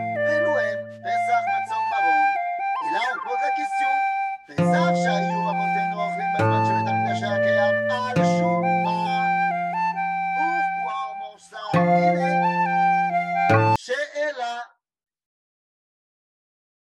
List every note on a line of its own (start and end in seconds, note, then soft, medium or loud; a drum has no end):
0.00 1.88 A2 soft
0.00 0.13 F3 soft
0.00 0.18 F5 medium
0.16 0.80 D5 medium
1.04 1.49 F5 medium
1.47 1.68 G5 medium
1.68 1.94 A5 medium
1.92 2.38 G5 medium
2.36 2.61 F5 medium
2.60 2.77 G5 medium
2.76 2.83 C6 medium
2.82 3.01 A5 medium
3.01 3.07 A6 soft
3.01 3.03 C7 soft
3.07 3.12 G6 soft
3.12 3.17 F6 soft
3.17 3.24 C6 soft
3.17 3.20 D6 soft
3.24 3.69 G5 medium
3.24 3.28 A5 soft
3.70 4.34 G5 medium
4.58 7.29 F3 soft
4.62 5.09 F5 medium
5.08 5.32 G5 medium
5.30 5.54 A5 medium
5.53 5.97 G5 medium
5.97 6.21 F5 medium
6.20 6.43 G5 medium
6.39 9.05 A2 medium
6.39 6.89 A5 medium
6.87 7.09 G5 medium
7.07 7.20 F5 medium
7.21 7.31 F5 soft
7.29 7.96 D5 medium
8.16 10.84 F3 medium
8.16 8.64 F5 medium
8.63 8.86 G5 medium
8.85 8.98 A5 medium
8.98 9.08 A5 medium
9.07 9.53 G5 medium
9.51 9.75 F5 medium
9.73 9.94 A5 medium
9.95 11.26 G5 medium
11.54 11.58 G5 soft
11.58 11.61 F5 soft
11.58 11.64 D6 soft
11.64 11.72 A5 soft
11.64 11.67 C6 soft
11.68 11.78 G5 soft
11.72 13.76 F3 medium
11.72 12.17 F5 medium
11.72 11.74 G5 soft
11.72 high woodblock medium
11.77 12.21 F5 medium
12.19 12.40 G5 medium
12.19 12.46 G5 medium
12.41 12.56 A5 medium
12.41 12.68 A5 medium
12.59 12.67 A5 soft
12.66 13.05 G5 medium
12.66 13.10 G5 medium
13.05 13.12 G5 soft
13.10 13.54 F5 medium
13.10 13.31 F5 medium
13.34 13.58 G5 medium
13.49 13.76 A2 medium
13.54 13.76 A5 medium
13.54 high woodblock medium